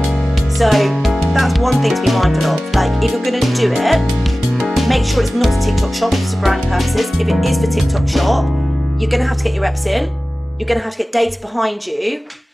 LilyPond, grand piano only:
\new Staff \with { instrumentName = "Grand piano" } { \time 4/4 \key cis \dorian \tempo 4 = 89 << { r2 r8 gis''8 e''8 cis''8 | r1 | r1 | r1 | } \\ { <fis ais cis' e' gis'>4~ <fis ais cis' e' gis'>16 r16 <fis ais cis' e' gis'>4~ <fis ais cis' e' gis'>16 <fis ais cis' fis' ais'>4~ <fis ais cis' fis' ais'>16 | <fis ais cis' dis' gis'>4. <fis ais cis' dis' gis'>4~ <fis ais cis' dis' gis'>16 <fis ais cis' dis' gis'>4~ <fis ais cis' dis' gis'>16 | <fis b cis' e' gis'>4. <fis b cis' e' fis'>4~ <fis b cis' e' fis'>16 <fis b cis' e' ais'>4~ <fis b cis' e' ais'>16 | <e b cis' dis' gis'>1 | } >> }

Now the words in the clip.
So that's one thing to be mindful of. Like if you're going to do it, make sure it's not a TikTok shop if it's for branding purposes. If it is for TikTok shop, you're going to have to get your reps in. You're going to have to get data behind you